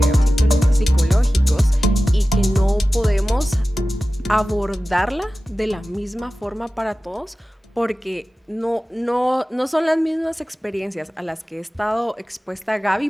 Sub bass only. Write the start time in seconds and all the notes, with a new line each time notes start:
0.38 C2
0.86 C2
1.35 C2
1.83 G1
2.32 G1
2.80 G1
3.28 G1
3.77 G1
4.25 G1
4.73 G1
5.22 G1
5.70 G1
6.19 G1
6.67 G1
7.15 G1
7.64 G1
8.12 G1
8.61 G1
9.09 G1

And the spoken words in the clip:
psicológicos, y que no podemos abordarla de la misma forma para todos porque no, no, no son las mismas experiencias a las que he estado expuesta Gaby,